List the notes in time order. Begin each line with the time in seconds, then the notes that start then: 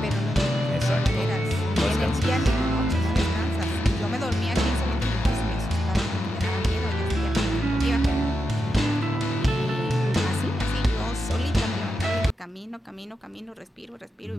Already playing: D3 A3 D4 E4 F#4
0.10 A2, ride
0.36 C3 D3 B3 D5, kick, snare, ride
0.81 B2 D3 B3, ride
1.06 A2 D3 A3 A4, kick, ride
1.51 F#2, ride
1.75 D2 D3 B3, snare, ride
2.21 F#2 D3 B3 E4, ride
2.46 A1 A2 E3 A3 C4 E4 G4 B4, kick, ride
2.92 E2 E4, ride
3.16 E2 A2 F#3, kick, snare, ride
3.61 A2 F#3, ride
3.85 G2 A2 E3, kick, ride
4.31 F#2, ride
4.55 C#2 A2 F#3 A3 B3 C#4 E4 A4, snare, ride
5.01 A1 A2 F#3, ride
5.25 A1 A2 E3 A3 B3 C#4 E4 G5, kick, ride
5.70 E2, ride
5.95 G2 A2 F#3, kick, snare, ride
6.40 F#2 A2 F#3 A4, ride
6.64 E2 A2 E3, kick, ride
6.92 G4
7.10 C#2, ride
7.17 E4
7.35 A1 A2 F#3, snare, ride
7.63 C#4
7.80 C#2 A2 F#3, ride
8.04 D2 D3 A3 D4 E4 F#4, kick, ride
8.49 A2, ride
8.75 A2 D3 B3 D4, kick, snare, ride
9.02 E4
9.21 D3 B3, ride
9.45 C3 D3 A3 A4, kick, ride
9.69 A4
9.90 B2, ride
10.14 F#2 D3 B3, snare, ride
10.60 G#1 D3 B3, ride
10.85 A1 A2 E3, kick, ride
11.30 E2, ride
11.55 G2 A2 F#3, kick, snare, ride
11.99 F#2 A2 F#3, snare, ride
12.04 E5
12.24 E2 A2 E3 A4, kick, ride